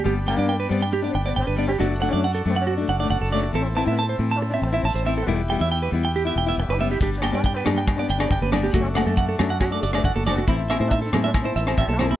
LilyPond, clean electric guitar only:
\new Staff \with { instrumentName = "Clean electric guitar" } { \time 4/4 \key g \major \tempo 4 = 138 g'16 r16 g''16 d''16 g''16 b'16 r16 g''16 g'16 d''16 g''16 d''16 g''16 b'16 d''16 g'16 | fis'16 r16 fis''16 d''16 fis''16 a'16 r16 fis''16 fis'16 r16 fis''16 d''16 fis''16 a'16 d''16 r16 | a'16 r16 a''16 e''16 a''16 c''16 r16 a''16 r16 e''16 r16 e''16 a''16 c''16 e''16 a'16 | r8 g''16 e''16 g''16 b'16 r16 g''16 g'16 e''16 g''16 e''16 r16 b'16 e''16 g'16 |
g'16 r16 g''16 d''16 g''16 b'16 r16 g''16 r16 d''16 g''16 d''16 g''16 b'16 d''16 g'16 | fis'16 r16 fis''16 a'16 fis''16 a'16 r16 fis''16 fis'16 d''16 d''16 d''16 fis''16 a'16 d''16 fis'16 | e'16 r16 e''16 c''16 e''16 a'16 r16 e''16 r16 c''16 e''16 c''16 e''16 a'16 c''16 e'16 | }